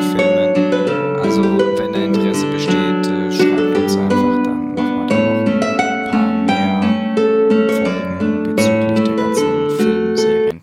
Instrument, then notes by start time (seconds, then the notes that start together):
nylon-string guitar
Already playing: F#3 D4 D5
0.19 C#5
0.55 F#3 D4
0.72 B4
0.87 C#3 A4
1.23 G3 E4
1.43 G4
1.59 B4
1.95 G3 E4
2.14 A4
2.34 D3
2.68 F#3 D4
3.39 F#3 D4 F#4
3.58 A4
3.75 G2 G4
4.10 B3 D4 B4
4.77 B3 D4
5.10 A2 C#5
5.46 A3 C#4
5.62 E5
5.79 F#5
6.12 A3 C#4
6.48 G2 G5
6.82 A3 C#4
7.17 A4
7.50 A3 C#4
7.69 C#5
7.85 F#2 D5
8.20 A3 D4
8.58 A2 C#5
8.96 A3 E4
9.18 B4
9.36 D3 A4
9.79 A3 F#4
10.18 A4